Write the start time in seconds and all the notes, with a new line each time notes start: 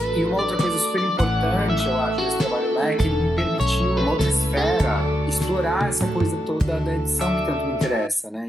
Already playing: A1 A4 B4 D5
0.00 A3 D4 F#4 A4, closed hi-hat
0.38 D4 F#4 A4 D5
0.59 A3 D4 F#4 A4 D5, snare, closed hi-hat
0.98 D4 F#4 A4 D5
1.18 A1 A2 E3 A3 C#4 E4 A4 D5 F#5, kick, closed hi-hat
1.39 C#5
1.70 E5
1.79 A3 C#4 E4 A4 E5, closed hi-hat
2.18 A3 C#4 E4 F#4 A4
2.40 A3 C#4 E4 A4, snare, closed hi-hat
2.78 A3 C#4 E4 A4
2.99 E1 A2 E3 A3 C#4 E4 A4, kick, closed hi-hat
3.38 E5
3.58 B1 A3 C#4 E4 A4 C#5, closed hi-hat
3.97 B4
4.19 C#2 A3 C#4 E4 A4, snare, closed hi-hat
4.57 A3 C#4 E4 A4
4.79 D2 D3 A3 D4 F#4 A4 C#5, kick, closed hi-hat
5.02 D5
5.40 A3 D4 F#4 A4, snare
5.81 high tom
5.99 A3 D4 F#4 A4, mid tom
6.20 mid tom
6.60 D2 D3 A3 D4 F#4 A4, kick, closed hi-hat
7.19 A3 D4 F#4 A4 D5 E5, closed hi-hat
7.81 A3 D4 F#4 A4, snare, closed hi-hat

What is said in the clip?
E uma outra coisa super importante, eu acho, desse trabalho lá é que ele me permitiu, numa outra esfera, explorar essa coisa toda da edição que tanto me interessa, né?